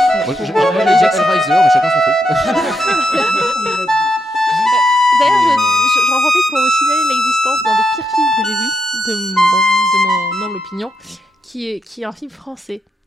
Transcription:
0, 0, Header, 1, 2, 480
1, 0, Start_track
1, 0, Tempo, 315292
1, 1283, Time_signature, 3, 2, 24, 8
1, 17494, End_track
2, 0, Start_track
2, 0, Title_t, "Bandoneon"
2, 0, Program_c, 0, 23
2, 141, Note_on_c, 0, 76, 79
2, 338, Note_off_c, 0, 76, 0
2, 834, Note_on_c, 0, 69, 86
2, 941, Note_off_c, 0, 69, 0
2, 941, Note_on_c, 0, 73, 84
2, 1045, Note_off_c, 0, 73, 0
2, 1200, Note_on_c, 0, 76, 85
2, 1245, Note_off_c, 0, 76, 0
2, 1311, Note_on_c, 0, 78, 105
2, 1544, Note_off_c, 0, 78, 0
2, 1567, Note_on_c, 0, 76, 97
2, 1665, Note_off_c, 0, 76, 0
2, 1797, Note_on_c, 0, 75, 85
2, 2226, Note_off_c, 0, 75, 0
2, 2286, Note_on_c, 0, 78, 98
2, 2709, Note_off_c, 0, 78, 0
2, 2783, Note_on_c, 0, 76, 84
2, 3361, Note_off_c, 0, 76, 0
2, 3428, Note_on_c, 0, 78, 63
2, 3538, Note_off_c, 0, 78, 0
2, 3573, Note_on_c, 0, 76, 70
2, 3681, Note_off_c, 0, 76, 0
2, 3698, Note_on_c, 0, 75, 66
2, 3774, Note_on_c, 0, 79, 67
2, 3808, Note_off_c, 0, 79, 0
2, 3813, Note_off_c, 0, 75, 0
2, 3842, Note_on_c, 0, 76, 70
2, 3878, Note_on_c, 0, 83, 71
2, 3955, Note_off_c, 0, 76, 0
2, 3971, Note_off_c, 0, 83, 0
2, 4132, Note_on_c, 0, 87, 67
2, 4168, Note_off_c, 0, 87, 0
2, 4252, Note_on_c, 0, 88, 106
2, 5842, Note_off_c, 0, 88, 0
2, 5913, Note_on_c, 0, 81, 91
2, 6334, Note_off_c, 0, 81, 0
2, 6621, Note_on_c, 0, 81, 88
2, 7087, Note_off_c, 0, 81, 0
2, 7095, Note_on_c, 0, 83, 101
2, 8442, Note_off_c, 0, 83, 0
2, 8488, Note_on_c, 0, 87, 111
2, 9869, Note_off_c, 0, 87, 0
2, 9975, Note_on_c, 0, 88, 111
2, 11573, Note_off_c, 0, 88, 0
2, 11652, Note_on_c, 0, 81, 98
2, 12077, Note_off_c, 0, 81, 0
2, 12387, Note_on_c, 0, 81, 96
2, 12803, Note_off_c, 0, 81, 0
2, 12851, Note_on_c, 0, 90, 120
2, 14190, Note_off_c, 0, 90, 0
2, 14264, Note_on_c, 0, 84, 119
2, 15274, Note_off_c, 0, 84, 0
2, 15358, Note_on_c, 0, 83, 76
2, 15459, Note_off_c, 0, 83, 0
2, 15706, Note_on_c, 0, 88, 79
2, 15921, Note_off_c, 0, 88, 0
2, 17494, End_track
0, 0, End_of_file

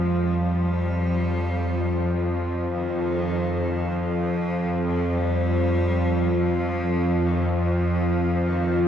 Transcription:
0, 0, Header, 1, 5, 480
1, 0, Start_track
1, 0, Tempo, 1200000
1, 141, Time_signature, 4, 2, 24, 8
1, 3548, End_track
2, 0, Start_track
2, 0, Title_t, "Ambient pad"
2, 0, Program_c, 0, 92
2, 0, Note_on_c, 0, 60, 80
2, 0, Note_on_c, 0, 65, 80
2, 20, Note_on_c, 0, 77, 75
2, 3548, Note_off_c, 0, 60, 0
2, 3548, Note_off_c, 0, 65, 0
2, 3548, Note_off_c, 0, 77, 0
2, 3548, End_track
3, 0, Start_track
3, 0, Title_t, "Singing bowl"
3, 0, Program_c, 1, 14
3, 0, Note_on_c, 1, 60, 56
3, 3548, Note_off_c, 1, 60, 0
3, 3548, End_track
4, 0, Start_track
4, 0, Title_t, "Cello"
4, 0, Program_c, 2, 42
4, 16, Note_on_c, 2, 56, 77
4, 139, Note_on_c, 2, 55, 94
4, 145, Note_off_c, 2, 56, 0
4, 865, Note_on_c, 2, 53, 80
4, 871, Note_off_c, 2, 55, 0
4, 1094, Note_off_c, 2, 53, 0
4, 1097, Note_on_c, 2, 51, 84
4, 1586, Note_on_c, 2, 53, 82
4, 1592, Note_off_c, 2, 51, 0
4, 1940, Note_off_c, 2, 53, 0
4, 1942, Note_on_c, 2, 53, 78
4, 2059, Note_on_c, 2, 55, 89
4, 2065, Note_off_c, 2, 53, 0
4, 2541, Note_on_c, 2, 53, 88
4, 2547, Note_off_c, 2, 55, 0
4, 2906, Note_on_c, 2, 51, 71
4, 2912, Note_off_c, 2, 53, 0
4, 3023, Note_off_c, 2, 51, 0
4, 3026, Note_on_c, 2, 53, 79
4, 3390, Note_on_c, 2, 51, 71
4, 3396, Note_off_c, 2, 53, 0
4, 3520, Note_on_c, 2, 53, 84
4, 3526, Note_off_c, 2, 51, 0
4, 3548, Note_off_c, 2, 53, 0
4, 3548, End_track
5, 0, Start_track
5, 0, Title_t, "Synth drone"
5, 0, Program_c, 3, 95
5, 0, Note_on_c, 3, 41, 65
5, 0, Note_on_c, 3, 53, 68
5, 3548, Note_off_c, 3, 41, 0
5, 3548, Note_off_c, 3, 53, 0
5, 3548, End_track
0, 0, End_of_file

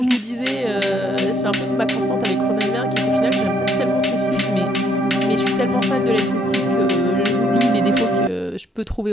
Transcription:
0, 0, Header, 1, 4, 480
1, 0, Start_track
1, 0, Key_signature, -3, "minor"
1, 0, Tempo, 357143
1, 142, Time_signature, 4, 2, 24, 8
1, 11116, End_track
2, 0, Start_track
2, 0, Title_t, "Analog synth pad"
2, 0, Program_c, 0, 89
2, 131, Note_on_c, 0, 60, 73
2, 134, Note_on_c, 0, 67, 65
2, 135, Note_on_c, 0, 74, 66
2, 136, Note_on_c, 0, 75, 80
2, 7793, Note_off_c, 0, 75, 0
2, 7819, Note_on_c, 0, 77, 77
2, 11116, Note_off_c, 0, 60, 0
2, 11116, Note_off_c, 0, 67, 0
2, 11116, Note_off_c, 0, 74, 0
2, 11116, Note_off_c, 0, 77, 0
2, 11116, End_track
3, 0, Start_track
3, 0, Title_t, "Synth texture"
3, 0, Program_c, 1, 99
3, 139, Note_on_c, 1, 67, 81
3, 147, Note_on_c, 1, 55, 79
3, 7821, Note_on_c, 1, 60, 83
3, 7849, Note_off_c, 1, 67, 0
3, 11116, Note_off_c, 1, 55, 0
3, 11116, Note_off_c, 1, 60, 0
3, 11116, End_track
4, 0, Start_track
4, 0, Title_t, "Drums"
4, 144, Note_on_c, 9, 42, 76
4, 278, Note_off_c, 9, 42, 0
4, 623, Note_on_c, 9, 42, 61
4, 757, Note_off_c, 9, 42, 0
4, 1102, Note_on_c, 9, 42, 76
4, 1237, Note_off_c, 9, 42, 0
4, 1585, Note_on_c, 9, 42, 61
4, 1719, Note_off_c, 9, 42, 0
4, 2063, Note_on_c, 9, 42, 77
4, 2197, Note_off_c, 9, 42, 0
4, 2540, Note_on_c, 9, 42, 64
4, 2674, Note_off_c, 9, 42, 0
4, 3021, Note_on_c, 9, 42, 80
4, 3155, Note_off_c, 9, 42, 0
4, 3504, Note_on_c, 9, 42, 62
4, 3638, Note_off_c, 9, 42, 0
4, 3984, Note_on_c, 9, 42, 75
4, 4118, Note_off_c, 9, 42, 0
4, 4463, Note_on_c, 9, 42, 65
4, 4598, Note_off_c, 9, 42, 0
4, 4941, Note_on_c, 9, 42, 74
4, 5075, Note_off_c, 9, 42, 0
4, 5425, Note_on_c, 9, 42, 60
4, 5560, Note_off_c, 9, 42, 0
4, 5904, Note_on_c, 9, 42, 72
4, 6038, Note_off_c, 9, 42, 0
4, 6382, Note_on_c, 9, 42, 60
4, 6517, Note_off_c, 9, 42, 0
4, 6865, Note_on_c, 9, 42, 77
4, 7000, Note_off_c, 9, 42, 0
4, 7007, Note_on_c, 9, 42, 34
4, 7142, Note_off_c, 9, 42, 0
4, 7346, Note_on_c, 9, 42, 56
4, 7481, Note_off_c, 9, 42, 0
4, 7825, Note_on_c, 9, 42, 68
4, 7960, Note_off_c, 9, 42, 0
4, 8307, Note_on_c, 9, 42, 58
4, 8442, Note_off_c, 9, 42, 0
4, 8789, Note_on_c, 9, 42, 73
4, 8924, Note_off_c, 9, 42, 0
4, 9266, Note_on_c, 9, 42, 57
4, 9400, Note_off_c, 9, 42, 0
4, 9750, Note_on_c, 9, 42, 72
4, 9884, Note_off_c, 9, 42, 0
4, 10228, Note_on_c, 9, 42, 58
4, 10362, Note_off_c, 9, 42, 0
4, 10707, Note_on_c, 9, 42, 74
4, 10842, Note_off_c, 9, 42, 0
4, 11116, End_track
0, 0, End_of_file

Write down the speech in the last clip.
je Mhm. le disais euh, c'est un peu ma constante avec Cronenberg qui qu'au final j'aime pas tellement ses films mais mais je suis tellement fan de l'esthétique que j'oublie les défauts que je peux trouver